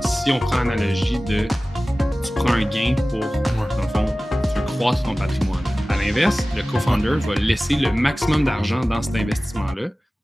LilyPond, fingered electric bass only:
\new Staff \with { instrumentName = "Fingered electric bass" } { \clef bass \time 4/4 \key des \major \tempo 4 = 123 ges,,8 r16 ges,,16 r16 ges,,16 ges,8. r16 ges,,8 r16 ges,,16 bes,,16 c,16 | r8. des,16 des8 r16 des,16 des8 r16 des,16 r8 bes,,8 | c,8 r16 c,16 r16 c,16 c8 c8 c,8. c,16 c,8 | des,8. c,16 r16 des,16 des8 des,8 ees,8 des,8 f,,8 |
ges,,8. aes,,16 r16 ges,,16 ges,8 ges,,8 aes,,8 ges,,8 c,8 | }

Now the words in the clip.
Si on prend l'analogie de tu prends un gain pour, dans le fond, tu veux croître ton patrimoine. À l'inverse, le co-founder va laisser le maximum d'argent dans cet investissement-là